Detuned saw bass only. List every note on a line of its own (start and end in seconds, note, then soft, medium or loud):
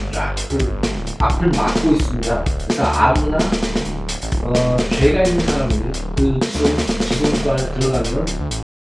0.13 0.43 G1 medium
0.50 0.57 D2 medium
0.60 0.98 G1 loud
0.97 1.11 D1 loud
1.20 1.27 G1 medium
1.30 1.94 D1 medium
2.00 2.64 D1 medium
2.82 3.11 D2 medium
3.15 3.80 D1 medium
3.86 4.15 D1 medium
4.23 4.29 A1 medium
4.32 4.97 D1 loud
5.01 5.66 D1 loud
5.70 6.36 D1 medium
6.55 6.83 D2 medium
6.88 7.53 D1 loud
7.57 7.87 D1 medium
7.94 8.01 A1 medium
8.04 8.40 D1 loud
8.40 8.47 D2 medium
8.50 8.60 A1 medium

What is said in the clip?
쫙그 앞을 막고 있습니다. 그래서 아무나 어, 죄가 있는 사람이 그 지성, 지성수 안에 들어가면